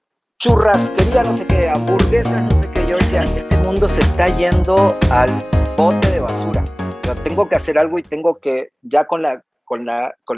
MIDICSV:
0, 0, Header, 1, 4, 480
1, 0, Start_track
1, 0, Tempo, 504202
1, 464, Time_signature, 4, 2, 24, 8
1, 8731, End_track
2, 0, Start_track
2, 0, Title_t, "Grand piano"
2, 0, Program_c, 0, 0
2, 704, Note_on_c, 0, 58, 84
2, 704, Note_on_c, 0, 61, 78
2, 704, Note_on_c, 0, 65, 74
2, 704, Note_on_c, 0, 72, 93
2, 1035, Note_off_c, 0, 58, 0
2, 1035, Note_off_c, 0, 61, 0
2, 1035, Note_off_c, 0, 65, 0
2, 1035, Note_off_c, 0, 72, 0
2, 1064, Note_on_c, 0, 65, 72
2, 1064, Note_on_c, 0, 72, 86
2, 1065, Note_on_c, 0, 58, 79
2, 1065, Note_on_c, 0, 61, 70
2, 1395, Note_off_c, 0, 58, 0
2, 1395, Note_off_c, 0, 61, 0
2, 1395, Note_off_c, 0, 65, 0
2, 1395, Note_off_c, 0, 72, 0
2, 1425, Note_on_c, 0, 58, 92
2, 1425, Note_on_c, 0, 61, 83
2, 1425, Note_on_c, 0, 65, 82
2, 1425, Note_on_c, 0, 72, 102
2, 1610, Note_off_c, 0, 58, 0
2, 1610, Note_off_c, 0, 61, 0
2, 1610, Note_off_c, 0, 65, 0
2, 1610, Note_off_c, 0, 72, 0
2, 1783, Note_on_c, 0, 58, 75
2, 1784, Note_on_c, 0, 61, 70
2, 1784, Note_on_c, 0, 65, 70
2, 1784, Note_on_c, 0, 72, 84
2, 2115, Note_off_c, 0, 58, 0
2, 2115, Note_off_c, 0, 61, 0
2, 2115, Note_off_c, 0, 65, 0
2, 2115, Note_off_c, 0, 72, 0
2, 2144, Note_on_c, 0, 58, 73
2, 2144, Note_on_c, 0, 63, 69
2, 2144, Note_on_c, 0, 78, 80
2, 2145, Note_on_c, 0, 66, 66
2, 2595, Note_off_c, 0, 58, 0
2, 2595, Note_off_c, 0, 63, 0
2, 2595, Note_off_c, 0, 66, 0
2, 2595, Note_off_c, 0, 78, 0
2, 2622, Note_on_c, 0, 63, 80
2, 2622, Note_on_c, 0, 75, 93
2, 2623, Note_on_c, 0, 58, 85
2, 2623, Note_on_c, 0, 66, 78
2, 2954, Note_off_c, 0, 63, 0
2, 2954, Note_off_c, 0, 66, 0
2, 2954, Note_off_c, 0, 75, 0
2, 2955, Note_off_c, 0, 58, 0
2, 2982, Note_on_c, 0, 58, 79
2, 2983, Note_on_c, 0, 63, 73
2, 2983, Note_on_c, 0, 66, 75
2, 2983, Note_on_c, 0, 75, 88
2, 3314, Note_off_c, 0, 58, 0
2, 3314, Note_off_c, 0, 66, 0
2, 3314, Note_off_c, 0, 75, 0
2, 3315, Note_off_c, 0, 63, 0
2, 3342, Note_on_c, 0, 58, 89
2, 3343, Note_on_c, 0, 63, 83
2, 3343, Note_on_c, 0, 66, 84
2, 3343, Note_on_c, 0, 75, 101
2, 3529, Note_off_c, 0, 58, 0
2, 3529, Note_off_c, 0, 63, 0
2, 3529, Note_off_c, 0, 66, 0
2, 3529, Note_off_c, 0, 75, 0
2, 3703, Note_on_c, 0, 63, 74
2, 3704, Note_on_c, 0, 58, 80
2, 3704, Note_on_c, 0, 66, 70
2, 3704, Note_on_c, 0, 75, 85
2, 4035, Note_off_c, 0, 58, 0
2, 4035, Note_off_c, 0, 63, 0
2, 4035, Note_off_c, 0, 66, 0
2, 4035, Note_off_c, 0, 75, 0
2, 4063, Note_on_c, 0, 68, 67
2, 4064, Note_on_c, 0, 60, 76
2, 4064, Note_on_c, 0, 63, 69
2, 4064, Note_on_c, 0, 78, 82
2, 4515, Note_off_c, 0, 60, 0
2, 4515, Note_off_c, 0, 63, 0
2, 4515, Note_off_c, 0, 68, 0
2, 4515, Note_off_c, 0, 78, 0
2, 4542, Note_on_c, 0, 63, 78
2, 4542, Note_on_c, 0, 68, 79
2, 4542, Note_on_c, 0, 75, 96
2, 4543, Note_on_c, 0, 60, 85
2, 4874, Note_off_c, 0, 63, 0
2, 4874, Note_off_c, 0, 68, 0
2, 4874, Note_off_c, 0, 75, 0
2, 4875, Note_off_c, 0, 60, 0
2, 4904, Note_on_c, 0, 60, 81
2, 4904, Note_on_c, 0, 63, 73
2, 4904, Note_on_c, 0, 68, 71
2, 4904, Note_on_c, 0, 75, 88
2, 5235, Note_off_c, 0, 60, 0
2, 5235, Note_off_c, 0, 63, 0
2, 5235, Note_off_c, 0, 68, 0
2, 5235, Note_off_c, 0, 75, 0
2, 5264, Note_on_c, 0, 60, 95
2, 5264, Note_on_c, 0, 63, 85
2, 5264, Note_on_c, 0, 75, 103
2, 5265, Note_on_c, 0, 68, 82
2, 5450, Note_off_c, 0, 60, 0
2, 5450, Note_off_c, 0, 63, 0
2, 5450, Note_off_c, 0, 68, 0
2, 5450, Note_off_c, 0, 75, 0
2, 5623, Note_on_c, 0, 68, 71
2, 5623, Note_on_c, 0, 75, 85
2, 5624, Note_on_c, 0, 60, 80
2, 5624, Note_on_c, 0, 63, 73
2, 5955, Note_off_c, 0, 60, 0
2, 5955, Note_off_c, 0, 63, 0
2, 5955, Note_off_c, 0, 68, 0
2, 5955, Note_off_c, 0, 75, 0
2, 5983, Note_on_c, 0, 58, 74
2, 5983, Note_on_c, 0, 66, 68
2, 5983, Note_on_c, 0, 78, 83
2, 5984, Note_on_c, 0, 68, 69
2, 6435, Note_off_c, 0, 58, 0
2, 6435, Note_off_c, 0, 66, 0
2, 6435, Note_off_c, 0, 68, 0
2, 6435, Note_off_c, 0, 78, 0
2, 6463, Note_on_c, 0, 58, 84
2, 6463, Note_on_c, 0, 68, 79
2, 6464, Note_on_c, 0, 66, 78
2, 6464, Note_on_c, 0, 73, 93
2, 6795, Note_off_c, 0, 58, 0
2, 6795, Note_off_c, 0, 66, 0
2, 6795, Note_off_c, 0, 68, 0
2, 6795, Note_off_c, 0, 73, 0
2, 6822, Note_on_c, 0, 58, 76
2, 6823, Note_on_c, 0, 66, 70
2, 6823, Note_on_c, 0, 68, 73
2, 6823, Note_on_c, 0, 73, 88
2, 7154, Note_off_c, 0, 58, 0
2, 7155, Note_off_c, 0, 66, 0
2, 7155, Note_off_c, 0, 68, 0
2, 7155, Note_off_c, 0, 73, 0
2, 7182, Note_on_c, 0, 58, 92
2, 7182, Note_on_c, 0, 66, 83
2, 7182, Note_on_c, 0, 68, 86
2, 7182, Note_on_c, 0, 73, 104
2, 7368, Note_off_c, 0, 66, 0
2, 7369, Note_off_c, 0, 58, 0
2, 7369, Note_off_c, 0, 68, 0
2, 7369, Note_off_c, 0, 73, 0
2, 7664, Note_on_c, 0, 58, 84
2, 7664, Note_on_c, 0, 66, 74
2, 7664, Note_on_c, 0, 68, 79
2, 7664, Note_on_c, 0, 73, 90
2, 7995, Note_off_c, 0, 58, 0
2, 7995, Note_off_c, 0, 66, 0
2, 7995, Note_off_c, 0, 68, 0
2, 7995, Note_off_c, 0, 73, 0
2, 8025, Note_on_c, 0, 66, 68
2, 8025, Note_on_c, 0, 68, 71
2, 8025, Note_on_c, 0, 73, 86
2, 8026, Note_on_c, 0, 58, 80
2, 8130, Note_off_c, 0, 58, 0
2, 8130, Note_off_c, 0, 66, 0
2, 8130, Note_off_c, 0, 68, 0
2, 8130, Note_off_c, 0, 73, 0
2, 8731, End_track
3, 0, Start_track
3, 0, Title_t, "Analog synth bass"
3, 0, Program_c, 1, 38
3, 465, Note_on_c, 1, 34, 101
3, 569, Note_off_c, 1, 34, 0
3, 703, Note_on_c, 1, 46, 103
3, 808, Note_off_c, 1, 46, 0
3, 944, Note_on_c, 1, 34, 92
3, 1154, Note_off_c, 1, 34, 0
3, 1184, Note_on_c, 1, 46, 100
3, 1289, Note_off_c, 1, 46, 0
3, 1424, Note_on_c, 1, 34, 109
3, 1529, Note_off_c, 1, 34, 0
3, 1663, Note_on_c, 1, 46, 92
3, 1873, Note_off_c, 1, 46, 0
3, 1904, Note_on_c, 1, 34, 83
3, 2114, Note_off_c, 1, 34, 0
3, 2142, Note_on_c, 1, 46, 104
3, 2353, Note_off_c, 1, 46, 0
3, 2384, Note_on_c, 1, 39, 98
3, 2489, Note_off_c, 1, 39, 0
3, 2621, Note_on_c, 1, 27, 101
3, 2727, Note_off_c, 1, 27, 0
3, 2863, Note_on_c, 1, 39, 94
3, 3073, Note_off_c, 1, 39, 0
3, 3102, Note_on_c, 1, 27, 99
3, 3208, Note_off_c, 1, 27, 0
3, 3344, Note_on_c, 1, 39, 106
3, 3449, Note_off_c, 1, 39, 0
3, 3582, Note_on_c, 1, 27, 91
3, 3793, Note_off_c, 1, 27, 0
3, 3823, Note_on_c, 1, 39, 92
3, 4033, Note_off_c, 1, 39, 0
3, 4063, Note_on_c, 1, 27, 86
3, 4169, Note_off_c, 1, 27, 0
3, 4303, Note_on_c, 1, 32, 102
3, 4408, Note_off_c, 1, 32, 0
3, 4542, Note_on_c, 1, 44, 101
3, 4648, Note_off_c, 1, 44, 0
3, 4783, Note_on_c, 1, 32, 96
3, 4993, Note_off_c, 1, 32, 0
3, 5023, Note_on_c, 1, 44, 100
3, 5128, Note_off_c, 1, 44, 0
3, 5263, Note_on_c, 1, 32, 106
3, 5368, Note_off_c, 1, 32, 0
3, 5504, Note_on_c, 1, 44, 94
3, 5714, Note_off_c, 1, 44, 0
3, 5743, Note_on_c, 1, 32, 85
3, 5954, Note_off_c, 1, 32, 0
3, 5984, Note_on_c, 1, 44, 108
3, 6194, Note_off_c, 1, 44, 0
3, 6223, Note_on_c, 1, 30, 104
3, 6329, Note_off_c, 1, 30, 0
3, 6466, Note_on_c, 1, 42, 105
3, 6570, Note_off_c, 1, 42, 0
3, 6704, Note_on_c, 1, 30, 90
3, 6914, Note_off_c, 1, 30, 0
3, 6944, Note_on_c, 1, 42, 100
3, 7049, Note_off_c, 1, 42, 0
3, 7184, Note_on_c, 1, 30, 85
3, 7289, Note_off_c, 1, 30, 0
3, 7423, Note_on_c, 1, 42, 100
3, 7634, Note_off_c, 1, 42, 0
3, 7664, Note_on_c, 1, 30, 98
3, 7769, Note_off_c, 1, 30, 0
3, 7904, Note_on_c, 1, 42, 100
3, 8009, Note_off_c, 1, 42, 0
3, 8731, End_track
4, 0, Start_track
4, 0, Title_t, "Drums"
4, 464, Note_on_c, 9, 36, 119
4, 464, Note_on_c, 9, 42, 97
4, 559, Note_off_c, 9, 36, 0
4, 559, Note_off_c, 9, 42, 0
4, 584, Note_on_c, 9, 42, 45
4, 679, Note_off_c, 9, 42, 0
4, 704, Note_on_c, 9, 46, 106
4, 799, Note_off_c, 9, 46, 0
4, 825, Note_on_c, 9, 42, 41
4, 920, Note_off_c, 9, 42, 0
4, 943, Note_on_c, 9, 38, 123
4, 943, Note_on_c, 9, 39, 104
4, 943, Note_on_c, 9, 42, 97
4, 944, Note_on_c, 9, 36, 121
4, 1038, Note_off_c, 9, 38, 0
4, 1038, Note_off_c, 9, 39, 0
4, 1038, Note_off_c, 9, 42, 0
4, 1039, Note_off_c, 9, 36, 0
4, 1064, Note_on_c, 9, 42, 42
4, 1159, Note_off_c, 9, 42, 0
4, 1184, Note_on_c, 9, 46, 108
4, 1280, Note_off_c, 9, 46, 0
4, 1305, Note_on_c, 9, 42, 42
4, 1400, Note_off_c, 9, 42, 0
4, 1424, Note_on_c, 9, 36, 120
4, 1424, Note_on_c, 9, 42, 100
4, 1519, Note_off_c, 9, 36, 0
4, 1519, Note_off_c, 9, 42, 0
4, 1545, Note_on_c, 9, 42, 40
4, 1640, Note_off_c, 9, 42, 0
4, 1664, Note_on_c, 9, 46, 105
4, 1760, Note_off_c, 9, 46, 0
4, 1785, Note_on_c, 9, 42, 43
4, 1880, Note_off_c, 9, 42, 0
4, 1904, Note_on_c, 9, 36, 119
4, 1904, Note_on_c, 9, 38, 127
4, 1904, Note_on_c, 9, 39, 111
4, 1904, Note_on_c, 9, 42, 105
4, 1999, Note_off_c, 9, 36, 0
4, 1999, Note_off_c, 9, 38, 0
4, 1999, Note_off_c, 9, 39, 0
4, 1999, Note_off_c, 9, 42, 0
4, 2025, Note_on_c, 9, 42, 39
4, 2120, Note_off_c, 9, 42, 0
4, 2142, Note_on_c, 9, 46, 105
4, 2237, Note_off_c, 9, 46, 0
4, 2264, Note_on_c, 9, 42, 41
4, 2359, Note_off_c, 9, 42, 0
4, 2384, Note_on_c, 9, 36, 122
4, 2384, Note_on_c, 9, 42, 93
4, 2479, Note_off_c, 9, 36, 0
4, 2479, Note_off_c, 9, 42, 0
4, 2503, Note_on_c, 9, 42, 42
4, 2598, Note_off_c, 9, 42, 0
4, 2623, Note_on_c, 9, 46, 103
4, 2718, Note_off_c, 9, 46, 0
4, 2744, Note_on_c, 9, 42, 41
4, 2839, Note_off_c, 9, 42, 0
4, 2863, Note_on_c, 9, 36, 124
4, 2864, Note_on_c, 9, 38, 123
4, 2864, Note_on_c, 9, 39, 111
4, 2864, Note_on_c, 9, 42, 96
4, 2959, Note_off_c, 9, 36, 0
4, 2959, Note_off_c, 9, 38, 0
4, 2959, Note_off_c, 9, 39, 0
4, 2959, Note_off_c, 9, 42, 0
4, 2984, Note_on_c, 9, 42, 41
4, 3079, Note_off_c, 9, 42, 0
4, 3104, Note_on_c, 9, 38, 39
4, 3104, Note_on_c, 9, 46, 104
4, 3199, Note_off_c, 9, 38, 0
4, 3199, Note_off_c, 9, 46, 0
4, 3224, Note_on_c, 9, 42, 39
4, 3320, Note_off_c, 9, 42, 0
4, 3343, Note_on_c, 9, 36, 121
4, 3344, Note_on_c, 9, 42, 95
4, 3439, Note_off_c, 9, 36, 0
4, 3439, Note_off_c, 9, 42, 0
4, 3464, Note_on_c, 9, 42, 38
4, 3560, Note_off_c, 9, 42, 0
4, 3583, Note_on_c, 9, 46, 100
4, 3678, Note_off_c, 9, 46, 0
4, 3704, Note_on_c, 9, 42, 42
4, 3799, Note_off_c, 9, 42, 0
4, 3823, Note_on_c, 9, 36, 125
4, 3823, Note_on_c, 9, 38, 127
4, 3823, Note_on_c, 9, 39, 111
4, 3823, Note_on_c, 9, 42, 102
4, 3918, Note_off_c, 9, 36, 0
4, 3918, Note_off_c, 9, 38, 0
4, 3918, Note_off_c, 9, 39, 0
4, 3918, Note_off_c, 9, 42, 0
4, 3944, Note_on_c, 9, 42, 38
4, 4039, Note_off_c, 9, 42, 0
4, 4062, Note_on_c, 9, 46, 101
4, 4157, Note_off_c, 9, 46, 0
4, 4182, Note_on_c, 9, 42, 41
4, 4277, Note_off_c, 9, 42, 0
4, 4302, Note_on_c, 9, 42, 91
4, 4303, Note_on_c, 9, 36, 121
4, 4397, Note_off_c, 9, 42, 0
4, 4398, Note_off_c, 9, 36, 0
4, 4423, Note_on_c, 9, 42, 41
4, 4518, Note_off_c, 9, 42, 0
4, 4542, Note_on_c, 9, 46, 108
4, 4637, Note_off_c, 9, 46, 0
4, 4662, Note_on_c, 9, 42, 38
4, 4757, Note_off_c, 9, 42, 0
4, 4781, Note_on_c, 9, 38, 127
4, 4781, Note_on_c, 9, 39, 105
4, 4781, Note_on_c, 9, 42, 94
4, 4783, Note_on_c, 9, 36, 126
4, 4877, Note_off_c, 9, 38, 0
4, 4877, Note_off_c, 9, 39, 0
4, 4877, Note_off_c, 9, 42, 0
4, 4878, Note_off_c, 9, 36, 0
4, 4902, Note_on_c, 9, 42, 39
4, 4997, Note_off_c, 9, 42, 0
4, 5022, Note_on_c, 9, 46, 101
4, 5117, Note_off_c, 9, 46, 0
4, 5143, Note_on_c, 9, 42, 39
4, 5238, Note_off_c, 9, 42, 0
4, 5262, Note_on_c, 9, 42, 94
4, 5263, Note_on_c, 9, 36, 126
4, 5358, Note_off_c, 9, 42, 0
4, 5359, Note_off_c, 9, 36, 0
4, 5383, Note_on_c, 9, 42, 38
4, 5478, Note_off_c, 9, 42, 0
4, 5502, Note_on_c, 9, 46, 102
4, 5597, Note_off_c, 9, 46, 0
4, 5623, Note_on_c, 9, 42, 41
4, 5718, Note_off_c, 9, 42, 0
4, 5742, Note_on_c, 9, 38, 127
4, 5742, Note_on_c, 9, 39, 111
4, 5742, Note_on_c, 9, 42, 94
4, 5743, Note_on_c, 9, 36, 127
4, 5837, Note_off_c, 9, 38, 0
4, 5837, Note_off_c, 9, 39, 0
4, 5837, Note_off_c, 9, 42, 0
4, 5839, Note_off_c, 9, 36, 0
4, 5862, Note_on_c, 9, 42, 38
4, 5957, Note_off_c, 9, 42, 0
4, 5983, Note_on_c, 9, 46, 101
4, 6078, Note_off_c, 9, 46, 0
4, 6103, Note_on_c, 9, 42, 38
4, 6199, Note_off_c, 9, 42, 0
4, 6223, Note_on_c, 9, 42, 90
4, 6224, Note_on_c, 9, 36, 120
4, 6319, Note_off_c, 9, 36, 0
4, 6319, Note_off_c, 9, 42, 0
4, 6344, Note_on_c, 9, 42, 40
4, 6439, Note_off_c, 9, 42, 0
4, 6463, Note_on_c, 9, 46, 103
4, 6559, Note_off_c, 9, 46, 0
4, 6583, Note_on_c, 9, 42, 38
4, 6678, Note_off_c, 9, 42, 0
4, 6703, Note_on_c, 9, 38, 125
4, 6703, Note_on_c, 9, 39, 101
4, 6703, Note_on_c, 9, 42, 92
4, 6704, Note_on_c, 9, 36, 119
4, 6798, Note_off_c, 9, 38, 0
4, 6798, Note_off_c, 9, 39, 0
4, 6798, Note_off_c, 9, 42, 0
4, 6799, Note_off_c, 9, 36, 0
4, 6823, Note_on_c, 9, 42, 38
4, 6919, Note_off_c, 9, 42, 0
4, 6945, Note_on_c, 9, 38, 38
4, 6945, Note_on_c, 9, 46, 106
4, 7040, Note_off_c, 9, 38, 0
4, 7040, Note_off_c, 9, 46, 0
4, 7064, Note_on_c, 9, 42, 38
4, 7160, Note_off_c, 9, 42, 0
4, 7184, Note_on_c, 9, 36, 127
4, 7184, Note_on_c, 9, 42, 90
4, 7279, Note_off_c, 9, 36, 0
4, 7280, Note_off_c, 9, 42, 0
4, 7306, Note_on_c, 9, 42, 38
4, 7401, Note_off_c, 9, 42, 0
4, 7423, Note_on_c, 9, 46, 106
4, 7519, Note_off_c, 9, 46, 0
4, 7544, Note_on_c, 9, 42, 38
4, 7640, Note_off_c, 9, 42, 0
4, 7664, Note_on_c, 9, 36, 124
4, 7664, Note_on_c, 9, 38, 127
4, 7664, Note_on_c, 9, 39, 107
4, 7664, Note_on_c, 9, 42, 94
4, 7759, Note_off_c, 9, 36, 0
4, 7759, Note_off_c, 9, 38, 0
4, 7759, Note_off_c, 9, 39, 0
4, 7759, Note_off_c, 9, 42, 0
4, 7784, Note_on_c, 9, 42, 38
4, 7879, Note_off_c, 9, 42, 0
4, 7903, Note_on_c, 9, 46, 102
4, 7999, Note_off_c, 9, 46, 0
4, 8025, Note_on_c, 9, 42, 38
4, 8120, Note_off_c, 9, 42, 0
4, 8731, End_track
0, 0, End_of_file